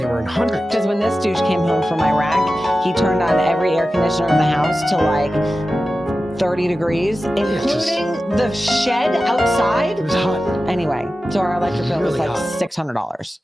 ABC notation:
X:1
M:3/4
L:1/8
Q:1/4=170
K:F#dor
V:1 name="Grand piano"
d2 [Gce] f [Gce]2 | [FAc]2 [cg]2 [Acf] g | [cfa]2 b c' [cfa]2 | [K:Db] [DGB]2 [GBe]2 [GBd] e |
[GBd]2 [deg]2 f g | [EAc]2 [Ace]2 [GBd] d | [DFA]4- [DFA] z | [DFA] c [FAd]2 c d |
[Ace]2 f g [Ace] g | [Bdf] d e2 [GBd] B | [DFA]2 F G F G | [DFA]2 [FAd]2 c d |]
V:2 name="Grand piano" clef=bass
E,,2 [G,C]4 | F,,2 [F,A,C]4 | A,,,2 [F,A,C]4 | [K:Db] B,,,2 [G,D]4 |
B,,,2 [E,G,E]4 | A,,,2 [E,A,E]2 [B,,,D,G,B,]2 | A,,,2 [D,F,D]2 [A,,,E,A,C]2 | D,,2 [A,D]2 [F,A,D]2 |
A,,,2 [A,C]2 [G,A,C]2 | B,,,2 [F,D]2 [G,,,G,B,E]2 | A,,,2 [A,D]2 [A,,,E,A,C]2 | D,,2 [A,D]2 [F,A,D]2 |]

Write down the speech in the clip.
they were in hundreds. Because when this douche came home from Iraq, he turned on every air conditioner in the house to like 30 degrees, Yeah, 'cause- including the shed outside. It was hot. Anyway, so our electric bill was like hot. $600.